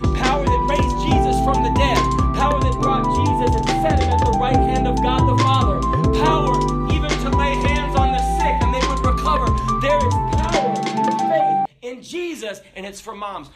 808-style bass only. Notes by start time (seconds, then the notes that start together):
0.04 G1
0.47 G1
0.79 G1
1.11 A1
1.76 A1
2.18 A1
2.61 E1
3.15 G2
3.31 E1
3.47 E1
3.90 E2
4.22 E1
4.54 A1
5.18 A2
5.61 A1
5.93 E3
6.04 G1
6.90 G1
7.33 G1
7.65 G1
7.97 A1
8.61 A1
9.04 A1
9.47 E1
10.01 G2
10.17 E1
10.33 E1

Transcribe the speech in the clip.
Power that raised Jesus from the dead. Power that brought Jesus and set him at the right hand of God the Father. Power even to lay hands on the sick and they would recover. There is power through faith in Jesus, and it's for moms.